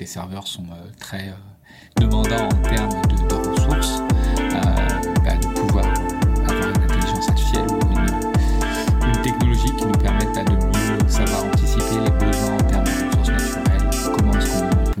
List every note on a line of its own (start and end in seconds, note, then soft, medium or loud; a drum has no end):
1.96 3.27 C4 medium
1.96 3.27 G4 medium
1.96 10.48 A4 medium
1.96 3.28 A4 medium
1.96 3.27 E5 medium
1.96 10.48 A5 medium
1.96 kick loud
1.96 closed hi-hat medium
2.11 closed hi-hat soft
2.24 2.44 E4 loud
2.24 2.44 F4 medium
2.24 2.44 G4 medium
2.24 2.44 A4 loud
2.24 closed hi-hat medium
2.38 closed hi-hat soft
2.51 kick medium
2.51 closed hi-hat medium
2.64 2.84 E4 medium
2.64 2.84 F4 medium
2.64 2.84 G4 medium
2.64 2.84 A4 medium
2.64 closed hi-hat soft
2.77 closed hi-hat medium
2.91 closed hi-hat soft
3.04 muted clean electric guitar stroke soft
3.04 kick loud
3.04 closed hi-hat medium
3.17 closed hi-hat soft
3.30 3.53 C4 medium
3.30 3.54 E4 medium
3.30 3.54 G4 medium
3.30 3.54 A4 medium
3.30 closed hi-hat medium
3.44 closed hi-hat soft
3.56 4.07 C4 medium
3.56 4.07 G4 medium
3.56 4.07 C5 medium
3.56 4.07 E5 medium
3.56 muted clean electric guitar stroke loud
3.56 kick medium
3.56 closed hi-hat medium
3.70 3.83 E4 medium
3.70 3.83 F4 medium
3.70 3.83 G4 medium
3.70 3.83 A4 medium
3.70 closed hi-hat soft
3.83 closed hi-hat medium
3.97 muted clean electric guitar stroke soft
3.97 closed hi-hat soft
4.09 5.54 A#3 medium
4.09 5.53 C4 medium
4.09 5.53 D4 medium
4.09 5.53 F4 medium
4.09 kick loud
4.09 closed hi-hat medium
4.24 closed hi-hat soft
4.36 4.57 C4 medium
4.36 4.57 D4 medium
4.36 4.57 A4 medium
4.36 4.57 A#4 loud
4.36 closed hi-hat medium
4.50 closed hi-hat soft
4.63 kick medium
4.63 closed hi-hat medium
4.76 4.96 C4 medium
4.76 4.96 D4 medium
4.76 4.96 A4 medium
4.76 4.96 A#4 medium
4.76 closed hi-hat soft
4.89 closed hi-hat medium
5.03 closed hi-hat soft
5.16 kick loud
5.16 closed hi-hat medium
5.30 closed hi-hat soft
5.42 closed hi-hat medium
5.55 6.19 C4 medium
5.55 6.19 D4 medium
5.55 6.19 F4 medium
5.55 6.20 A5 medium
5.55 closed hi-hat soft
5.69 muted clean electric guitar stroke loud
5.69 kick loud
5.69 closed hi-hat medium
5.82 5.96 C4 medium
5.82 5.96 D4 medium
5.82 5.96 A4 medium
5.82 5.96 A#4 medium
5.82 closed hi-hat soft
5.96 closed hi-hat medium
6.09 muted clean electric guitar stroke soft
6.09 closed hi-hat soft
6.21 7.51 A#3 medium
6.21 7.52 D4 medium
6.21 7.52 E4 medium
6.21 7.52 A4 medium
6.21 kick loud
6.21 closed hi-hat medium
6.36 closed hi-hat soft
6.48 6.69 A#3 loud
6.48 6.69 E4 medium
6.48 6.69 G4 medium
6.48 6.69 A4 loud
6.48 closed hi-hat medium
6.62 closed hi-hat soft
6.75 kick loud
6.75 closed hi-hat medium
6.89 7.09 A#3 medium
6.89 7.09 E4 medium
6.89 7.09 G4 medium
6.89 7.09 A4 medium
6.89 closed hi-hat soft
7.01 closed hi-hat medium
7.15 closed hi-hat soft
7.28 muted clean electric guitar stroke soft
7.28 kick loud
7.28 closed hi-hat medium
7.42 closed hi-hat soft
7.54 7.78 A#3 medium
7.54 7.78 D4 medium
7.54 7.78 E4 medium
7.54 7.79 A4 medium
7.54 closed hi-hat medium
7.69 closed hi-hat soft
7.81 8.31 A#3 medium
7.81 8.32 D4 medium
7.81 8.32 E4 medium
7.81 muted clean electric guitar stroke medium
7.81 kick loud
7.81 closed hi-hat medium
7.95 8.08 A#3 medium
7.95 8.08 E4 medium
7.95 8.08 G4 medium
7.95 8.08 A4 medium
7.95 closed hi-hat soft
8.08 closed hi-hat medium
8.21 muted clean electric guitar stroke soft
8.21 closed hi-hat soft
8.34 9.77 A#3 medium
8.34 9.78 D4 medium
8.34 9.78 E4 medium
8.34 kick loud
8.34 closed hi-hat medium
8.48 closed hi-hat soft
8.61 8.81 A#3 medium
8.61 8.81 E4 medium
8.61 8.81 G4 medium
8.61 8.81 A4 loud
8.61 closed hi-hat medium
8.75 closed hi-hat soft
8.88 kick medium
8.88 closed hi-hat medium
9.01 9.21 A#3 medium
9.01 9.21 E4 medium
9.01 9.21 G4 medium
9.01 9.21 A4 medium
9.01 closed hi-hat soft
9.14 closed hi-hat medium
9.28 closed hi-hat soft
9.40 muted clean electric guitar stroke soft
9.40 kick loud
9.40 closed hi-hat medium
9.54 closed hi-hat soft
9.67 closed hi-hat medium
9.80 10.43 A#3 medium
9.80 10.44 D4 medium
9.80 10.44 E4 medium
9.80 10.44 A4 medium
9.80 closed hi-hat soft
9.93 muted clean electric guitar stroke loud
9.93 kick loud
9.93 closed hi-hat medium
10.07 10.20 A#3 medium
10.07 10.20 E4 medium
10.07 10.20 G4 medium
10.07 10.21 A4 medium
10.07 closed hi-hat soft
10.20 closed hi-hat medium
10.34 muted clean electric guitar stroke soft
10.34 closed hi-hat soft
10.46 11.76 C4 medium
10.46 14.93 G4 medium
10.46 11.77 G4 medium
10.46 11.77 A4 medium
10.46 14.93 E5 medium
10.46 11.76 E5 medium
10.46 kick loud
10.46 closed hi-hat medium
10.61 closed hi-hat soft
10.73 10.94 A3 medium
10.73 10.94 E4 medium
10.73 10.94 F4 medium
10.73 10.94 G4 loud
10.73 open hi-hat loud
10.87 closed hi-hat soft
11.00 kick medium
11.00 closed hi-hat medium
11.13 11.33 A3 medium
11.13 11.34 E4 medium
11.13 11.34 F4 medium
11.13 11.34 G4 medium
11.13 closed hi-hat soft
11.27 open hi-hat medium
11.40 closed hi-hat soft
11.53 muted clean electric guitar stroke soft
11.53 kick loud
11.53 closed hi-hat medium
11.67 closed hi-hat soft
11.79 12.03 C4 medium
11.79 12.03 E4 medium
11.79 12.03 G4 medium
11.79 12.04 A4 medium
11.79 open hi-hat medium
11.94 closed hi-hat soft
12.06 12.56 C4 medium
12.06 12.56 G4 medium
12.06 12.57 C5 medium
12.06 12.56 E5 medium
12.06 muted clean electric guitar stroke loud
12.06 kick loud
12.06 closed hi-hat medium
12.20 12.33 A3 medium
12.20 12.33 E4 medium
12.20 12.33 F4 medium
12.20 12.33 G4 medium
12.20 closed hi-hat soft
12.33 open hi-hat loud
12.46 muted clean electric guitar stroke soft
12.46 closed hi-hat soft
12.58 14.03 A#3 medium
12.58 14.02 C4 medium
12.58 14.02 D4 medium
12.58 14.03 F4 medium
12.58 kick loud
12.58 closed hi-hat medium
12.73 closed hi-hat soft
12.86 13.06 A#3 medium
12.86 13.06 C4 medium
12.86 13.06 D4 loud
12.86 13.06 A4 loud
12.86 open hi-hat medium
13.00 closed hi-hat soft
13.12 kick medium
13.12 closed hi-hat medium
13.26 13.46 A#3 medium
13.26 13.46 C4 medium
13.26 13.46 D4 medium
13.26 13.46 A4 medium
13.26 closed hi-hat soft
13.39 open hi-hat medium
13.53 closed hi-hat soft
13.65 muted clean electric guitar stroke soft
13.65 kick loud
13.65 closed hi-hat medium
13.79 closed hi-hat soft
13.92 open hi-hat medium
14.05 14.68 C4 medium
14.05 14.69 D4 medium
14.05 14.69 F4 medium
14.05 14.69 A4 medium
14.05 closed hi-hat soft
14.19 muted clean electric guitar stroke loud
14.19 kick medium
14.19 closed hi-hat medium
14.32 14.45 A#3 medium
14.32 14.45 C4 medium
14.32 14.46 D4 medium
14.32 14.46 A4 medium
14.32 closed hi-hat soft
14.45 open hi-hat medium
14.59 muted clean electric guitar stroke soft
14.59 closed hi-hat soft
14.71 14.93 A#3 medium
14.71 14.93 D4 medium
14.71 14.93 E4 medium
14.71 14.93 A4 medium
14.71 kick loud
14.71 closed hi-hat medium
14.86 closed hi-hat soft